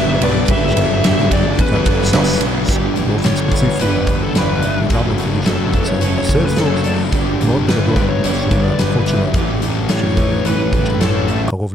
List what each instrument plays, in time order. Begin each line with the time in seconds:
Already playing: picked electric bass G1, distorted electric guitar G2 D3 G3 D4, overdriven electric guitar G2 D3 G3, clean electric guitar B4, lead electric guitar E5
0.07 overdriven electric guitar G3 B3 D4 G4
0.21 picked electric bass B1, distorted electric guitar G2 D3 G3, overdriven electric guitar G3 B3 D4 G4, clean electric guitar B4, lead electric guitar D5, ride
0.35 distorted electric guitar D3 G3
0.48 picked electric bass G1, overdriven electric guitar G2 D3 G3 B3 D4 G4, distorted electric guitar G2 D3 G3, clean electric guitar B4, lead electric guitar E5, kick, ride
0.76 picked electric bass G1, overdriven electric guitar G3 B3 D4 G4, clean electric guitar A4, ride
0.89 distorted electric guitar D3 G3, overdriven electric guitar G3 B3 D4 G4
1.03 picked electric bass G1, overdriven electric guitar G2 D3 G3 B3 D4 G4, distorted electric guitar G2 D3 G3, clean electric guitar G4, snare, ride
1.18 distorted electric guitar D3 G3, snare
1.31 picked electric bass G1, overdriven electric guitar G3 B3 D4 G4, clean electric guitar G4, lead electric guitar D5, kick, ride
1.45 overdriven electric guitar G3 B3 D4 G4, muted distorted electric guitar stroke
1.59 picked electric bass E2, lead electric guitar B4, kick, ride
1.72 distorted electric guitar D3 G3, overdriven electric guitar G3 B3 D4 G4
1.86 picked electric bass G1, distorted electric guitar G2 D3 G3, overdriven electric guitar G3 B3 D4 G4, clean electric guitar A4, kick, ride
1.99 overdriven electric guitar G3 B3 D4 G4, muted distorted electric guitar stroke
2.13 picked electric bass G1, overdriven electric guitar G2 D3 G3 B3 D4 G4, distorted electric guitar G2 D3 G3, clean electric guitar B4, snare, ride
2.27 overdriven electric guitar G3 B3 D4 G4
2.40 picked electric bass B1, distorted electric guitar G2 D3 G3, overdriven electric guitar G3 B3 D4 G4, clean electric guitar B4, ride
2.55 distorted electric guitar D3 G3
2.68 picked electric bass G1, overdriven electric guitar G2 D3 G3 B3 D4 G4, distorted electric guitar G2 D3 G3, clean electric guitar G4, kick, closed hi-hat
2.96 picked electric bass G1, distorted electric guitar D3 G3, overdriven electric guitar G3 B3 D4 G4, closed hi-hat
3.23 picked electric bass G1, distorted electric guitar G2 D3 G3, overdriven electric guitar G3 B3 D4 G4, clean electric guitar A4, lead electric guitar C#5, snare, closed hi-hat
3.51 distorted electric guitar D3 G3, overdriven electric guitar G3 B3 D4 G4, clean electric guitar B4, kick, closed hi-hat
3.79 picked electric bass G1, overdriven electric guitar G2 D3 G3 B3 D4 G4, lead electric guitar B4, clean electric guitar D5, closed hi-hat
4.07 picked electric bass G1, overdriven electric guitar G3 B3 D4 G4, clean electric guitar B4, kick, closed hi-hat
4.23 lead electric guitar A4
4.35 picked electric bass G1, distorted electric guitar G2 D3 G3, overdriven electric guitar G3 B3 D4 G4, lead electric guitar B4, clean electric guitar D5, snare, closed hi-hat
4.62 distorted electric guitar D3 G3, overdriven electric guitar G3 B3 D4 G4, clean electric guitar E5, closed hi-hat
4.90 picked electric bass F#1, distorted electric guitar F#2 C#3 F#3, overdriven electric guitar F#2 C#3 F#3 A3 C#4 A4, clean electric guitar F#4, kick, closed hi-hat
5.18 picked electric bass F#1, distorted electric guitar C#3 F#3, overdriven electric guitar F#3 A3 C#4 A4, closed hi-hat
5.46 picked electric bass F#1, distorted electric guitar F#2 C#3 F#3, overdriven electric guitar F#3 A3 C#4 A4, lead electric guitar A4, clean electric guitar A4, snare, closed hi-hat
5.73 distorted electric guitar C#3 F#3, overdriven electric guitar F#3 A3 C#4 A4, clean electric guitar B4, kick, closed hi-hat
5.88 lead electric guitar C#5
6.01 picked electric bass F#1, overdriven electric guitar F#2 C#3 F#3 A3 C#4 A4, clean electric guitar C#5, closed hi-hat
6.18 lead electric guitar C#5
6.29 picked electric bass F#1, overdriven electric guitar F#3 A3 C#4 A4, clean electric guitar A4, kick, closed hi-hat
6.45 lead electric guitar B4
6.56 picked electric bass F#1, distorted electric guitar F#2 C#3 F#3, overdriven electric guitar F#3 A3 C#4 A4, lead electric guitar A4, clean electric guitar C#5, snare, closed hi-hat
6.84 distorted electric guitar C#3 F#3, overdriven electric guitar F#3 A3 C#4 A4, clean electric guitar D5, closed hi-hat
7.12 picked electric bass G1, overdriven electric guitar G2 D3 G3 B3 D4 G4, distorted electric guitar G2 D3 G3, clean electric guitar G4, kick, closed hi-hat
7.40 picked electric bass G1, distorted electric guitar D3 G3, overdriven electric guitar G3 B3 D4 G4, closed hi-hat
7.68 picked electric bass G1, distorted electric guitar G2 D3 G3, overdriven electric guitar G3 B3 D4 G4, clean electric guitar A4, lead electric guitar B4, snare, closed hi-hat
7.95 distorted electric guitar D3 G3, overdriven electric guitar G3 B3 D4 G4, clean electric guitar B4, kick, closed hi-hat
8.10 lead electric guitar C#5
8.23 picked electric bass G1, overdriven electric guitar G2 D3 G3 B3 D4 G4, clean electric guitar D5, closed hi-hat
8.51 picked electric bass G1, overdriven electric guitar G3 B3 D4 G4, clean electric guitar B4, kick, closed hi-hat
8.64 lead electric guitar D5
8.78 picked electric bass G1, distorted electric guitar G2 D3 G3, overdriven electric guitar G3 B3 D4 G4, lead electric guitar B4, clean electric guitar D5, snare, closed hi-hat
9.06 distorted electric guitar D3 G3, overdriven electric guitar G3 B3 D4 G4, clean electric guitar E5, closed hi-hat
9.34 picked electric bass A1, distorted electric guitar A2 E3 A3, overdriven electric guitar A2 E3 G3 C#4, clean electric guitar G4, kick, closed hi-hat
9.38 overdriven electric guitar G4
9.62 picked electric bass A1, distorted electric guitar E3 A3, overdriven electric guitar G3 C#4 G4, closed hi-hat
9.89 picked electric bass A1, distorted electric guitar A2 E3 A3, overdriven electric guitar E3 G3 C#4, clean electric guitar A4, lead electric guitar C#5, snare, closed hi-hat
9.93 overdriven electric guitar G4
10.17 distorted electric guitar E3 A3, overdriven electric guitar G3 C#4 G4, clean electric guitar B4, kick, closed hi-hat
10.44 picked electric bass A1, overdriven electric guitar A2 E3 G3 C#4 G4, lead electric guitar B4, clean electric guitar C#5, closed hi-hat
10.72 picked electric bass A1, overdriven electric guitar G3 C#4 G4, clean electric guitar A4, kick, closed hi-hat
11.00 picked electric bass A1, distorted electric guitar A2 E3 A3, overdriven electric guitar E3 G3 C#4 G4, lead electric guitar A4, clean electric guitar C#5, snare, closed hi-hat
11.28 distorted electric guitar E3 A3, overdriven electric guitar G3 C#4 G4, clean electric guitar E5, closed hi-hat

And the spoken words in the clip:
הדבר העיקרי שאנחנו מגבים זה אפליקציות SAS, באופן ספציפי העולם העיקרי שאנחנו נמצאים בו זה Salesforce, מאוד בגדול אנחנו מאפשרים ללקוחות שלנו. שזה, יש לנו היום קרוב